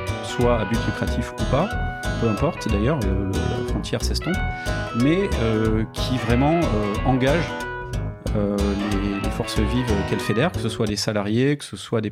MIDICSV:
0, 0, Header, 1, 5, 480
1, 0, Start_track
1, 0, Key_signature, 4, "major"
1, 0, Tempo, 326619
1, 605, Time_signature, 4, 2, 24, 8
1, 16026, End_track
2, 0, Start_track
2, 0, Title_t, "Clean electric guitar"
2, 0, Program_c, 0, 27
2, 83, Note_on_c, 0, 71, 78
2, 94, Note_on_c, 0, 74, 92
2, 388, Note_off_c, 0, 71, 0
2, 407, Note_off_c, 0, 74, 0
2, 411, Note_on_c, 0, 67, 80
2, 423, Note_on_c, 0, 71, 89
2, 551, Note_off_c, 0, 67, 0
2, 556, Note_on_c, 0, 68, 81
2, 557, Note_off_c, 0, 71, 0
2, 574, Note_on_c, 0, 71, 92
2, 865, Note_off_c, 0, 68, 0
2, 872, Note_off_c, 0, 71, 0
2, 882, Note_on_c, 0, 68, 78
2, 889, Note_on_c, 0, 71, 91
2, 1030, Note_off_c, 0, 71, 0
2, 1048, Note_on_c, 0, 71, 106
2, 1058, Note_off_c, 0, 68, 0
2, 1999, Note_off_c, 0, 71, 0
2, 2370, Note_on_c, 0, 78, 107
2, 3295, Note_off_c, 0, 78, 0
2, 3301, Note_on_c, 0, 76, 93
2, 3476, Note_off_c, 0, 76, 0
2, 3476, Note_on_c, 0, 73, 100
2, 3772, Note_off_c, 0, 73, 0
2, 3777, Note_on_c, 0, 71, 92
2, 3951, Note_off_c, 0, 71, 0
2, 3957, Note_on_c, 0, 73, 110
2, 4268, Note_off_c, 0, 73, 0
2, 4268, Note_on_c, 0, 71, 108
2, 5672, Note_off_c, 0, 71, 0
2, 6198, Note_on_c, 0, 78, 114
2, 7132, Note_off_c, 0, 78, 0
2, 7161, Note_on_c, 0, 76, 96
2, 7329, Note_off_c, 0, 76, 0
2, 7341, Note_on_c, 0, 73, 99
2, 7637, Note_off_c, 0, 73, 0
2, 7643, Note_on_c, 0, 71, 91
2, 7824, Note_off_c, 0, 71, 0
2, 7824, Note_on_c, 0, 73, 96
2, 8127, Note_off_c, 0, 73, 0
2, 8127, Note_on_c, 0, 71, 107
2, 8293, Note_off_c, 0, 71, 0
2, 9076, Note_on_c, 0, 68, 80
2, 9091, Note_on_c, 0, 76, 83
2, 9253, Note_off_c, 0, 68, 0
2, 9256, Note_off_c, 0, 76, 0
2, 9267, Note_on_c, 0, 68, 87
2, 9280, Note_on_c, 0, 76, 78
2, 9544, Note_off_c, 0, 68, 0
2, 9558, Note_off_c, 0, 76, 0
2, 9562, Note_on_c, 0, 68, 82
2, 9575, Note_on_c, 0, 76, 90
2, 9724, Note_off_c, 0, 68, 0
2, 9724, Note_off_c, 0, 76, 0
2, 9726, Note_on_c, 0, 64, 75
2, 9730, Note_on_c, 0, 73, 78
2, 10018, Note_off_c, 0, 64, 0
2, 10030, Note_off_c, 0, 73, 0
2, 10038, Note_on_c, 0, 64, 72
2, 10053, Note_on_c, 0, 73, 84
2, 10190, Note_off_c, 0, 64, 0
2, 10195, Note_off_c, 0, 73, 0
2, 10206, Note_on_c, 0, 64, 80
2, 10216, Note_on_c, 0, 73, 82
2, 10509, Note_off_c, 0, 64, 0
2, 10509, Note_on_c, 0, 62, 72
2, 10515, Note_off_c, 0, 73, 0
2, 10515, Note_on_c, 0, 71, 80
2, 10661, Note_off_c, 0, 62, 0
2, 10667, Note_off_c, 0, 71, 0
2, 10677, Note_on_c, 0, 62, 90
2, 10689, Note_on_c, 0, 71, 78
2, 10970, Note_off_c, 0, 62, 0
2, 10973, Note_off_c, 0, 71, 0
2, 10986, Note_on_c, 0, 62, 74
2, 10995, Note_on_c, 0, 71, 85
2, 11147, Note_off_c, 0, 71, 0
2, 11156, Note_off_c, 0, 62, 0
2, 11164, Note_on_c, 0, 71, 93
2, 11468, Note_off_c, 0, 71, 0
2, 12926, Note_on_c, 0, 67, 83
2, 12945, Note_on_c, 0, 76, 98
2, 13077, Note_off_c, 0, 67, 0
2, 13084, Note_off_c, 0, 76, 0
2, 13094, Note_on_c, 0, 67, 82
2, 13102, Note_on_c, 0, 76, 87
2, 13380, Note_off_c, 0, 67, 0
2, 13396, Note_off_c, 0, 76, 0
2, 13404, Note_on_c, 0, 67, 77
2, 13415, Note_on_c, 0, 76, 89
2, 13560, Note_off_c, 0, 67, 0
2, 13560, Note_on_c, 0, 64, 82
2, 13568, Note_off_c, 0, 76, 0
2, 13568, Note_on_c, 0, 73, 93
2, 13850, Note_off_c, 0, 64, 0
2, 13860, Note_off_c, 0, 73, 0
2, 13868, Note_on_c, 0, 64, 73
2, 13878, Note_on_c, 0, 73, 86
2, 14034, Note_off_c, 0, 64, 0
2, 14040, Note_off_c, 0, 73, 0
2, 14049, Note_on_c, 0, 69, 78
2, 14058, Note_on_c, 0, 73, 91
2, 14333, Note_on_c, 0, 63, 78
2, 14336, Note_off_c, 0, 69, 0
2, 14348, Note_on_c, 0, 71, 85
2, 14353, Note_off_c, 0, 73, 0
2, 14488, Note_off_c, 0, 63, 0
2, 14491, Note_off_c, 0, 71, 0
2, 14503, Note_on_c, 0, 63, 93
2, 14514, Note_on_c, 0, 71, 79
2, 14803, Note_off_c, 0, 63, 0
2, 14817, Note_off_c, 0, 71, 0
2, 14822, Note_on_c, 0, 63, 79
2, 14836, Note_on_c, 0, 71, 87
2, 14990, Note_off_c, 0, 63, 0
2, 14997, Note_on_c, 0, 75, 98
2, 15004, Note_off_c, 0, 71, 0
2, 15300, Note_off_c, 0, 75, 0
2, 16026, End_track
3, 0, Start_track
3, 0, Title_t, "Steel-string acoustic guitar"
3, 0, Program_c, 1, 25
3, 0, Note_on_c, 1, 42, 95
3, 100, Note_on_c, 1, 51, 92
3, 114, Note_on_c, 1, 57, 88
3, 119, Note_on_c, 1, 59, 86
3, 131, Note_on_c, 1, 66, 90
3, 408, Note_off_c, 1, 51, 0
3, 408, Note_off_c, 1, 66, 0
3, 415, Note_off_c, 1, 57, 0
3, 417, Note_off_c, 1, 59, 0
3, 426, Note_on_c, 1, 66, 65
3, 454, Note_on_c, 1, 59, 49
3, 568, Note_off_c, 1, 42, 0
3, 595, Note_off_c, 1, 66, 0
3, 600, Note_on_c, 1, 40, 96
3, 609, Note_off_c, 1, 59, 0
3, 1083, Note_on_c, 1, 52, 92
3, 1097, Note_on_c, 1, 56, 93
3, 1102, Note_on_c, 1, 59, 95
3, 1115, Note_on_c, 1, 64, 99
3, 1372, Note_off_c, 1, 64, 0
3, 1380, Note_off_c, 1, 52, 0
3, 1387, Note_off_c, 1, 56, 0
3, 1390, Note_off_c, 1, 59, 0
3, 1390, Note_on_c, 1, 64, 63
3, 1427, Note_on_c, 1, 59, 46
3, 1530, Note_off_c, 1, 40, 0
3, 1558, Note_off_c, 1, 64, 0
3, 1576, Note_off_c, 1, 59, 0
3, 1576, Note_on_c, 1, 47, 94
3, 2025, Note_on_c, 1, 52, 85
3, 2043, Note_on_c, 1, 56, 84
3, 2048, Note_on_c, 1, 59, 97
3, 2061, Note_on_c, 1, 64, 96
3, 2327, Note_off_c, 1, 64, 0
3, 2332, Note_off_c, 1, 52, 0
3, 2341, Note_off_c, 1, 56, 0
3, 2343, Note_off_c, 1, 59, 0
3, 2344, Note_on_c, 1, 64, 62
3, 2382, Note_on_c, 1, 59, 48
3, 2499, Note_off_c, 1, 47, 0
3, 2507, Note_on_c, 1, 40, 89
3, 2516, Note_off_c, 1, 64, 0
3, 2535, Note_off_c, 1, 59, 0
3, 2984, Note_on_c, 1, 52, 92
3, 2988, Note_on_c, 1, 56, 86
3, 3002, Note_on_c, 1, 59, 101
3, 3011, Note_on_c, 1, 64, 94
3, 3445, Note_off_c, 1, 40, 0
3, 3460, Note_off_c, 1, 52, 0
3, 3462, Note_off_c, 1, 56, 0
3, 3469, Note_off_c, 1, 59, 0
3, 3473, Note_off_c, 1, 64, 0
3, 3487, Note_on_c, 1, 44, 98
3, 3952, Note_off_c, 1, 44, 0
3, 3953, Note_on_c, 1, 45, 91
3, 4425, Note_off_c, 1, 45, 0
3, 4431, Note_on_c, 1, 47, 100
3, 4899, Note_on_c, 1, 51, 96
3, 4922, Note_on_c, 1, 57, 100
3, 4926, Note_on_c, 1, 59, 107
3, 4936, Note_on_c, 1, 66, 102
3, 5203, Note_off_c, 1, 66, 0
3, 5211, Note_off_c, 1, 51, 0
3, 5220, Note_on_c, 1, 66, 59
3, 5223, Note_off_c, 1, 57, 0
3, 5224, Note_off_c, 1, 59, 0
3, 5251, Note_on_c, 1, 59, 53
3, 5368, Note_off_c, 1, 47, 0
3, 5397, Note_off_c, 1, 66, 0
3, 5412, Note_off_c, 1, 59, 0
3, 5413, Note_on_c, 1, 44, 98
3, 5875, Note_off_c, 1, 44, 0
3, 5881, Note_on_c, 1, 42, 85
3, 6351, Note_off_c, 1, 42, 0
3, 6376, Note_on_c, 1, 40, 93
3, 6844, Note_on_c, 1, 52, 87
3, 6858, Note_on_c, 1, 56, 100
3, 6875, Note_on_c, 1, 59, 96
3, 6880, Note_on_c, 1, 64, 100
3, 7133, Note_off_c, 1, 64, 0
3, 7145, Note_off_c, 1, 52, 0
3, 7150, Note_on_c, 1, 64, 61
3, 7152, Note_off_c, 1, 56, 0
3, 7160, Note_off_c, 1, 59, 0
3, 7191, Note_on_c, 1, 59, 54
3, 7302, Note_off_c, 1, 40, 0
3, 7323, Note_off_c, 1, 64, 0
3, 7343, Note_off_c, 1, 59, 0
3, 7346, Note_on_c, 1, 47, 103
3, 7813, Note_on_c, 1, 52, 92
3, 7828, Note_on_c, 1, 56, 96
3, 7839, Note_on_c, 1, 59, 88
3, 7849, Note_on_c, 1, 64, 110
3, 8110, Note_off_c, 1, 52, 0
3, 8115, Note_off_c, 1, 64, 0
3, 8117, Note_off_c, 1, 56, 0
3, 8123, Note_off_c, 1, 59, 0
3, 8132, Note_on_c, 1, 64, 69
3, 8165, Note_on_c, 1, 59, 52
3, 8267, Note_off_c, 1, 47, 0
3, 8294, Note_off_c, 1, 64, 0
3, 8302, Note_on_c, 1, 40, 91
3, 8310, Note_off_c, 1, 59, 0
3, 8760, Note_on_c, 1, 52, 92
3, 8778, Note_on_c, 1, 56, 94
3, 8784, Note_on_c, 1, 59, 100
3, 8794, Note_on_c, 1, 64, 101
3, 9051, Note_off_c, 1, 64, 0
3, 9064, Note_off_c, 1, 52, 0
3, 9068, Note_on_c, 1, 64, 61
3, 9073, Note_off_c, 1, 56, 0
3, 9076, Note_off_c, 1, 59, 0
3, 9104, Note_on_c, 1, 59, 47
3, 9225, Note_off_c, 1, 40, 0
3, 9242, Note_off_c, 1, 64, 0
3, 9255, Note_on_c, 1, 47, 95
3, 9260, Note_off_c, 1, 59, 0
3, 9726, Note_on_c, 1, 52, 85
3, 9739, Note_on_c, 1, 56, 85
3, 9749, Note_on_c, 1, 59, 98
3, 9760, Note_on_c, 1, 64, 93
3, 10014, Note_off_c, 1, 64, 0
3, 10027, Note_off_c, 1, 52, 0
3, 10032, Note_on_c, 1, 64, 56
3, 10033, Note_off_c, 1, 56, 0
3, 10038, Note_off_c, 1, 59, 0
3, 10071, Note_on_c, 1, 59, 45
3, 10182, Note_off_c, 1, 47, 0
3, 10204, Note_off_c, 1, 64, 0
3, 10206, Note_on_c, 1, 40, 95
3, 10224, Note_off_c, 1, 59, 0
3, 10682, Note_on_c, 1, 52, 92
3, 10696, Note_on_c, 1, 56, 87
3, 10706, Note_on_c, 1, 59, 101
3, 10721, Note_on_c, 1, 64, 106
3, 10974, Note_off_c, 1, 64, 0
3, 10985, Note_off_c, 1, 52, 0
3, 10992, Note_off_c, 1, 56, 0
3, 10992, Note_on_c, 1, 64, 64
3, 10996, Note_off_c, 1, 59, 0
3, 11021, Note_on_c, 1, 59, 54
3, 11137, Note_off_c, 1, 40, 0
3, 11164, Note_off_c, 1, 64, 0
3, 11174, Note_on_c, 1, 42, 93
3, 11179, Note_off_c, 1, 59, 0
3, 11638, Note_off_c, 1, 42, 0
3, 11658, Note_on_c, 1, 44, 91
3, 12120, Note_off_c, 1, 44, 0
3, 12150, Note_on_c, 1, 45, 97
3, 12613, Note_on_c, 1, 52, 93
3, 12624, Note_on_c, 1, 57, 99
3, 12636, Note_on_c, 1, 61, 92
3, 12647, Note_on_c, 1, 64, 94
3, 12904, Note_off_c, 1, 64, 0
3, 12909, Note_off_c, 1, 52, 0
3, 12914, Note_off_c, 1, 57, 0
3, 12920, Note_off_c, 1, 61, 0
3, 12921, Note_on_c, 1, 64, 66
3, 12962, Note_on_c, 1, 61, 47
3, 13067, Note_off_c, 1, 45, 0
3, 13088, Note_off_c, 1, 64, 0
3, 13102, Note_on_c, 1, 44, 94
3, 13108, Note_off_c, 1, 61, 0
3, 13560, Note_off_c, 1, 44, 0
3, 13579, Note_on_c, 1, 45, 85
3, 14038, Note_off_c, 1, 45, 0
3, 14050, Note_on_c, 1, 47, 95
3, 14512, Note_on_c, 1, 51, 86
3, 14520, Note_on_c, 1, 57, 97
3, 14539, Note_on_c, 1, 59, 93
3, 14545, Note_on_c, 1, 66, 92
3, 14814, Note_off_c, 1, 66, 0
3, 14816, Note_off_c, 1, 51, 0
3, 14820, Note_off_c, 1, 57, 0
3, 14830, Note_off_c, 1, 59, 0
3, 14831, Note_on_c, 1, 66, 65
3, 14858, Note_on_c, 1, 59, 47
3, 14975, Note_off_c, 1, 47, 0
3, 15000, Note_off_c, 1, 66, 0
3, 15003, Note_on_c, 1, 44, 94
3, 15014, Note_off_c, 1, 59, 0
3, 15468, Note_off_c, 1, 44, 0
3, 15490, Note_on_c, 1, 42, 86
3, 15951, Note_off_c, 1, 42, 0
3, 15968, Note_on_c, 1, 40, 91
3, 16026, Note_off_c, 1, 40, 0
3, 16026, End_track
4, 0, Start_track
4, 0, Title_t, "Upright bass"
4, 0, Program_c, 2, 32
4, 124, Note_on_c, 2, 45, 90
4, 406, Note_off_c, 2, 45, 0
4, 601, Note_on_c, 2, 28, 95
4, 885, Note_off_c, 2, 28, 0
4, 1084, Note_on_c, 2, 32, 100
4, 1367, Note_off_c, 2, 32, 0
4, 1565, Note_on_c, 2, 37, 94
4, 1848, Note_off_c, 2, 37, 0
4, 2044, Note_on_c, 2, 28, 89
4, 2327, Note_off_c, 2, 28, 0
4, 2528, Note_on_c, 2, 28, 98
4, 2810, Note_off_c, 2, 28, 0
4, 3008, Note_on_c, 2, 32, 98
4, 3291, Note_off_c, 2, 32, 0
4, 3480, Note_on_c, 2, 28, 92
4, 3767, Note_off_c, 2, 28, 0
4, 3796, Note_on_c, 2, 35, 91
4, 3956, Note_off_c, 2, 35, 0
4, 3970, Note_on_c, 2, 37, 91
4, 4252, Note_off_c, 2, 37, 0
4, 4454, Note_on_c, 2, 35, 101
4, 4735, Note_off_c, 2, 35, 0
4, 4928, Note_on_c, 2, 39, 100
4, 5212, Note_off_c, 2, 39, 0
4, 5409, Note_on_c, 2, 33, 94
4, 5693, Note_off_c, 2, 33, 0
4, 5901, Note_on_c, 2, 35, 89
4, 6180, Note_off_c, 2, 35, 0
4, 6373, Note_on_c, 2, 28, 94
4, 6655, Note_off_c, 2, 28, 0
4, 6845, Note_on_c, 2, 32, 99
4, 7131, Note_off_c, 2, 32, 0
4, 7324, Note_on_c, 2, 28, 100
4, 7611, Note_off_c, 2, 28, 0
4, 7628, Note_on_c, 2, 35, 100
4, 7793, Note_off_c, 2, 35, 0
4, 7801, Note_on_c, 2, 37, 94
4, 8089, Note_off_c, 2, 37, 0
4, 8285, Note_on_c, 2, 28, 94
4, 8572, Note_off_c, 2, 28, 0
4, 8779, Note_on_c, 2, 32, 96
4, 9060, Note_off_c, 2, 32, 0
4, 9254, Note_on_c, 2, 37, 93
4, 9537, Note_off_c, 2, 37, 0
4, 9735, Note_on_c, 2, 28, 87
4, 10017, Note_off_c, 2, 28, 0
4, 10218, Note_on_c, 2, 28, 101
4, 10499, Note_off_c, 2, 28, 0
4, 10682, Note_on_c, 2, 32, 93
4, 10971, Note_off_c, 2, 32, 0
4, 11165, Note_on_c, 2, 28, 85
4, 11452, Note_off_c, 2, 28, 0
4, 11484, Note_on_c, 2, 35, 97
4, 11635, Note_off_c, 2, 35, 0
4, 11644, Note_on_c, 2, 32, 86
4, 11931, Note_off_c, 2, 32, 0
4, 12133, Note_on_c, 2, 33, 103
4, 12415, Note_off_c, 2, 33, 0
4, 12626, Note_on_c, 2, 37, 90
4, 12902, Note_off_c, 2, 37, 0
4, 13090, Note_on_c, 2, 30, 98
4, 13373, Note_off_c, 2, 30, 0
4, 13570, Note_on_c, 2, 33, 86
4, 13853, Note_off_c, 2, 33, 0
4, 14048, Note_on_c, 2, 35, 93
4, 14331, Note_off_c, 2, 35, 0
4, 14532, Note_on_c, 2, 39, 96
4, 14813, Note_off_c, 2, 39, 0
4, 15020, Note_on_c, 2, 35, 90
4, 15296, Note_off_c, 2, 35, 0
4, 15330, Note_on_c, 2, 42, 91
4, 15482, Note_off_c, 2, 42, 0
4, 15499, Note_on_c, 2, 45, 92
4, 15775, Note_off_c, 2, 45, 0
4, 16026, End_track
5, 0, Start_track
5, 0, Title_t, "Muted upright bass strokes"
5, 425, Note_on_c, 9, 29, 75
5, 572, Note_off_c, 9, 29, 0
5, 915, Note_on_c, 9, 29, 78
5, 1062, Note_off_c, 9, 29, 0
5, 1868, Note_on_c, 9, 29, 76
5, 2015, Note_off_c, 9, 29, 0
5, 2354, Note_on_c, 9, 29, 74
5, 2501, Note_off_c, 9, 29, 0
5, 2841, Note_on_c, 9, 29, 72
5, 2988, Note_off_c, 9, 29, 0
5, 4284, Note_on_c, 9, 29, 75
5, 4431, Note_off_c, 9, 29, 0
5, 4759, Note_on_c, 9, 29, 74
5, 4906, Note_off_c, 9, 29, 0
5, 5235, Note_on_c, 9, 29, 75
5, 5382, Note_off_c, 9, 29, 0
5, 5723, Note_on_c, 9, 29, 78
5, 5870, Note_off_c, 9, 29, 0
5, 6201, Note_on_c, 9, 29, 75
5, 6348, Note_off_c, 9, 29, 0
5, 6682, Note_on_c, 9, 29, 74
5, 6829, Note_off_c, 9, 29, 0
5, 7158, Note_on_c, 9, 29, 81
5, 7305, Note_off_c, 9, 29, 0
5, 8122, Note_on_c, 9, 29, 73
5, 8269, Note_off_c, 9, 29, 0
5, 8607, Note_on_c, 9, 29, 73
5, 8754, Note_off_c, 9, 29, 0
5, 9076, Note_on_c, 9, 29, 72
5, 9223, Note_off_c, 9, 29, 0
5, 9565, Note_on_c, 9, 29, 74
5, 9712, Note_off_c, 9, 29, 0
5, 10036, Note_on_c, 9, 29, 74
5, 10183, Note_off_c, 9, 29, 0
5, 10511, Note_on_c, 9, 29, 76
5, 10658, Note_off_c, 9, 29, 0
5, 10992, Note_on_c, 9, 29, 76
5, 11139, Note_off_c, 9, 29, 0
5, 11956, Note_on_c, 9, 29, 74
5, 12103, Note_off_c, 9, 29, 0
5, 12450, Note_on_c, 9, 29, 74
5, 12597, Note_off_c, 9, 29, 0
5, 12919, Note_on_c, 9, 29, 75
5, 13066, Note_off_c, 9, 29, 0
5, 13402, Note_on_c, 9, 29, 74
5, 13549, Note_off_c, 9, 29, 0
5, 13878, Note_on_c, 9, 29, 73
5, 14025, Note_off_c, 9, 29, 0
5, 14368, Note_on_c, 9, 29, 76
5, 14515, Note_off_c, 9, 29, 0
5, 14837, Note_on_c, 9, 29, 79
5, 14984, Note_off_c, 9, 29, 0
5, 15812, Note_on_c, 9, 29, 71
5, 15959, Note_off_c, 9, 29, 0
5, 16026, End_track
0, 0, End_of_file